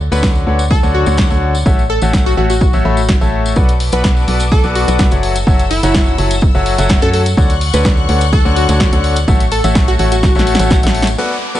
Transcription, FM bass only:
0.12 D2
0.47 D2
0.83 D2
1.07 D2
1.31 D2
1.66 A1
2.02 A1
2.37 A1
2.73 A1
2.85 A1
3.21 A1
3.56 B1
3.93 B1
4.28 B1
4.64 B1
4.88 B1
5.12 F#1
5.47 F#1
5.83 F#1
6.18 F#1
6.55 F#1
6.78 F#1
7.02 F#2
7.37 D2
7.74 D2
8.09 D2
8.45 D2
8.69 D2
8.93 D2
9.28 A1
9.64 A1
9.99 A1
10.36 A1
10.59 A1
10.83 A1

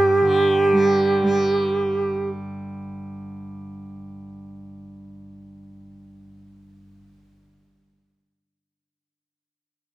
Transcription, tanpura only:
Already playing: G2 D3 G3
0.22 D3
0.72 G3
1.23 G3

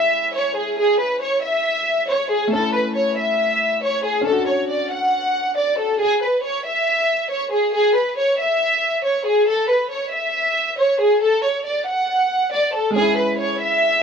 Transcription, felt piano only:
Already playing: G#3 C#4 E4
2.47 A3
2.53 C#4
2.58 E4
4.21 C#4
4.27 D4
4.32 F#4
12.90 G#3
12.96 C#4
13.01 E4

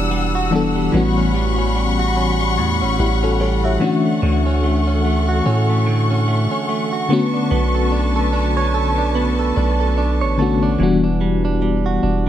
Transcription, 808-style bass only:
Already playing: E1
0.94 A1
2.59 E2
2.82 A1
3.00 A1
4.23 D2
5.46 A2
7.52 B1
9.57 B1
10.22 A1
10.80 E1
12.04 E1

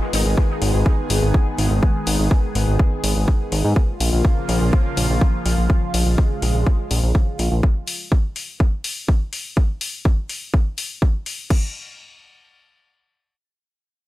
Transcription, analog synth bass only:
0.13 G#1
0.26 G#1
0.62 G#1
0.74 G#1
1.10 G#1
1.23 G#1
1.58 G#1
1.71 G#1
2.07 G#1
2.19 G#1
2.55 G#1
2.68 G#1
3.04 G#1
3.16 G#1
3.52 G#1
3.65 G#2
4.00 A#1
4.13 A#1
4.49 A#1
4.61 A#1
4.97 A#1
5.10 A#1
5.46 A#1
5.58 A#1
5.94 A#1
6.06 A#1
6.42 A#1
6.55 A#1
6.91 A#1
7.03 A#1
7.39 A#1
7.52 A#1

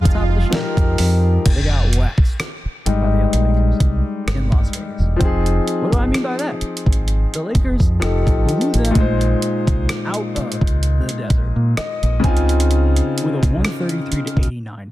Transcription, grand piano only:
Already playing: F3 D#4 G4 G#4
0.50 F3 D#4 G4
0.54 A#4
2.86 G3 G#3 D#4
5.16 F3 C4
5.22 D#4 G#4
8.00 F3 D#4 G4
8.04 A4
8.91 A#2 G#3
8.97 D#4 C5
11.77 D#5
12.20 C#3 C4
12.24 D#4 G#5
12.28 F4

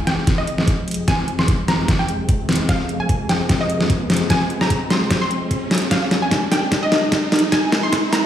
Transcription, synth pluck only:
0.07 G5
0.38 D#5
1.08 G#5
1.39 C6
1.68 A#5
1.99 G5
2.69 F5
3.00 G#5
3.29 G5
3.61 D#5
4.30 G#5
4.61 A#5
4.91 C6
5.22 C6
5.91 F5
6.22 G#5
6.52 G5
6.83 D#5
7.52 G#5
7.83 C6
8.13 A#5

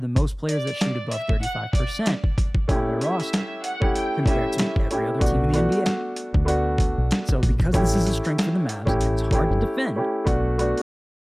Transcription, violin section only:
0.47 D5
1.11 E5
1.43 F#5
1.75 D5
3.01 E5
3.64 F#5
3.96 G5
4.26 E5

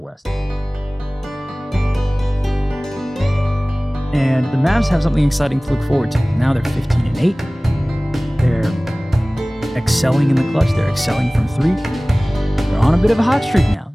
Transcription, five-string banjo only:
0.26 D3
0.50 B3
0.75 G3
1.00 B3
1.24 D4
1.48 B3
1.74 D3
1.97 B3
2.22 G3
2.47 B3
2.70 D4
2.96 B3
3.20 D3
3.45 B3
3.69 G3
3.95 B3
4.19 D4
4.43 B3
4.68 D3
4.92 B3
5.17 G3
5.42 B3
5.68 D4
5.92 B3
6.17 E3
6.42 C4
6.66 G3
6.93 C4
7.17 E4
7.39 C4
7.65 E3
7.89 C4
8.14 G3
8.39 C4
8.64 E4
8.88 C4
9.12 E3
9.37 C4
9.61 A3
9.87 C4
10.12 E4
10.36 C4
10.61 D3
10.87 B3
11.11 G3
11.36 B3
11.61 D4
11.85 B3
12.09 D3
12.35 B3
12.59 G3
12.82 B3
13.07 D4
13.33 B3
13.57 D3

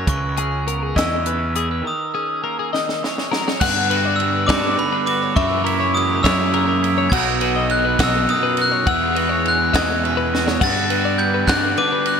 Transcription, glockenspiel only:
0.09 C#6
0.98 E6
1.87 D#6
3.60 F#6
4.16 E6
4.46 D6
4.79 B5
5.06 D6
5.36 C#6
5.95 D#6
6.23 E6
7.10 G#6
7.71 F#6
8.03 E6
8.30 D#6
8.62 F#6
8.89 E6
9.48 F#6
9.76 G#6
10.63 A6
11.18 G6
11.47 F#6
11.78 D6
12.07 F#6

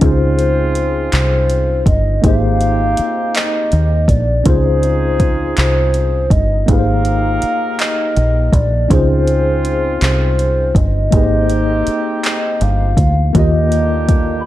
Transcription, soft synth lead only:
0.03 C5
1.13 C5
1.87 D#5
2.25 F5
3.36 D#5
4.09 D5
4.46 C5
5.58 C5
6.31 D#5
6.69 F5
7.80 D#5
8.54 D5
8.91 C5
10.02 C5
10.77 D#5
12.25 D#5
12.62 F5
13.36 D#5
14.41 B5

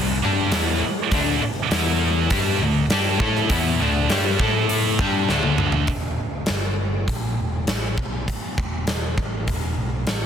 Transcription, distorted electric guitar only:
Already playing: C3 G3
0.22 G3 D4 G4
0.52 E3 B3 E4
0.82 muted distorted electric guitar stroke
1.11 D3 A3 D4
1.41 muted distorted electric guitar stroke
1.71 E3 B3 E4
2.30 G3 D4 G4
2.61 D3 A3
2.91 G3 D4 G4
3.19 A3 E4 A4
3.48 E3 B3 E4
3.80 D3 A3 D4
4.10 G3 D4 G4
4.40 A3 E4 A4
5.01 G3 D4 G4
5.29 D3 A3 D4

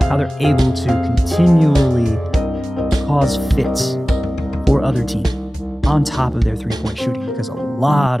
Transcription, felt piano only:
0.00 C3 C4 G#4 F5
0.43 C4 G#4 F5
0.87 C4 G#4 F5
1.31 C4 G#4 D#5
1.74 C4 G#4 D5
2.33 G2 C4 A#4 D#5
2.76 C4 A#4 D#5
3.21 C4 A#4 D5
3.64 C4 A#4 D#5
4.08 C4 A#4 D#5
4.67 D#3 A#3 D4
5.83 D#3 A#3 D4
6.98 C4 C5
7.28 A#3 A#4
7.57 C4 C5
7.87 C3 D#3 G3

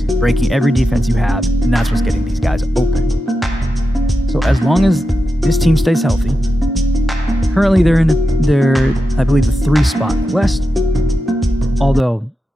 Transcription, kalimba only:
0.09 F#4
0.28 D#4
0.61 A#3
1.28 C#4
1.62 D#4
1.95 A#3
2.09 D#4
2.43 D#4
2.76 F4
2.95 D#4
3.28 A#3
3.95 C#4
4.29 D#4
4.62 A#3
4.76 D#4
5.10 D#4
5.43 F4
5.62 D#4
5.95 A#3
6.62 C#4
6.95 D#4
7.28 A#3
7.42 D#4
7.76 D#4
8.09 F#4
8.28 D#4
8.62 A#3
9.28 C#4
9.62 D#4
9.95 A#3
10.09 D#4
10.43 D#4
10.76 F#4
10.95 D#4
11.28 A#3
11.95 C#4

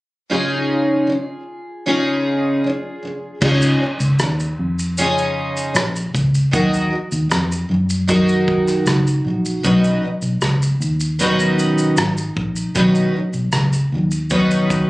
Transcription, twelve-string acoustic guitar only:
0.30 C#3 C#4 D#4 F4 G#4
1.07 C#3 C#4
1.86 C#3 C#4 D#4 F4 G#4
2.64 C#3 C#4
3.03 C#3 C#4
3.41 C#3 C#4 D#4 F4 G#4
3.80 C#3 C#4
4.21 C#3 C#4
4.98 C#3 C#4 D#4 F4 G#4
5.74 C#3 C#4
6.51 D#3 F#3 D#4 F#4 A#4
6.90 D#3 F#3
7.29 D#3 F#3
7.69 D#3 F#3
8.07 D#3 F#3 D#4 F#4 A#4
8.87 D#3 F#3
9.25 D#3 F#3
9.63 B2 D#3 F#3 C#4 D#4 B4
10.03 B2 D#3 F#3
10.42 B2 D#3 F#3
11.19 B2 D#3 F#3 C#4 D#4 B4
11.97 B2 D#3 F#3
12.75 B2 D#3 F#3 C#4 D#4 B4
13.14 B2 D#3 F#3
13.52 B2 D#3 F#3
13.92 B2 D#3 F#3
14.30 B2 D#3 F#3 C#4 D#4 B4

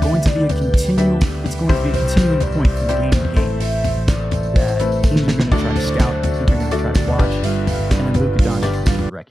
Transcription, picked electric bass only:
Already playing: D2
0.14 D2
0.49 D2
0.97 D2
1.69 C2
2.05 C2
2.40 C2
2.65 C2
3.12 E2
3.36 A1
3.60 A1
3.96 A1
4.32 A1
4.80 A1
5.52 D2
5.87 D2
6.24 D2
6.48 D2
6.95 D2
7.19 G1
7.43 G1
7.79 G1
8.15 G1
8.63 G1

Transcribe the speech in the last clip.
going to be a continue it's going to be a continuing point from game to game that teams are going to try to scout, teams are going to try to watch, and then Luka Doncic will just wreck